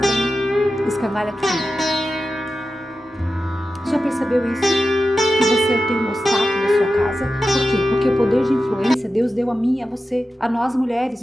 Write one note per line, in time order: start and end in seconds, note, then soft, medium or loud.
0.00 2.51 C2 soft
0.00 0.63 G2 medium
0.00 1.27 C3 soft
0.00 0.54 G4 medium
0.54 0.68 G#4 medium
0.64 3.12 G2 soft
0.68 0.83 G4 medium
0.83 0.97 G#4 medium
0.97 1.42 G4 medium
1.27 1.89 C3 medium
1.43 1.77 D#4 medium
1.79 3.76 D#4 medium
1.89 3.75 C3 soft
2.51 4.98 C2 medium
3.13 5.61 G2 medium
3.75 4.37 C3 soft
4.37 6.23 C3 medium
4.62 5.15 G4 medium
4.98 7.45 C2 medium
5.17 5.40 A4 medium
5.41 6.25 A4 medium
5.62 8.09 G2 medium
6.23 6.85 C3 medium
6.23 6.68 G4 medium
6.68 6.79 G#4 medium
6.79 7.41 G4 medium
6.85 8.70 C3 medium
7.42 7.47 A4 medium
7.46 8.94 C2 soft
7.46 8.83 G4 medium
8.10 8.94 G2 soft
8.70 8.94 C3 medium
8.84 8.90 G4 soft
8.90 8.94 D#4 medium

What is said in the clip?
bem, escangalha tudinho. Já percebeu isso? Que você é o termostato da sua casa? Por quê? Porque o poder de influência Deus deu a mim e a você, a nós mulheres.